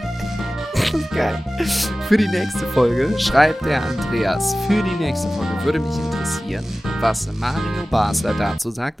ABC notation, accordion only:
X:1
M:4/4
L:1/8
Q:1/4=167
K:Bbmix
V:1 name="Accordion"
f3 d e e e f | f2 z e g2 c2- | c6 z2 | z8 |
z8 | z8 |]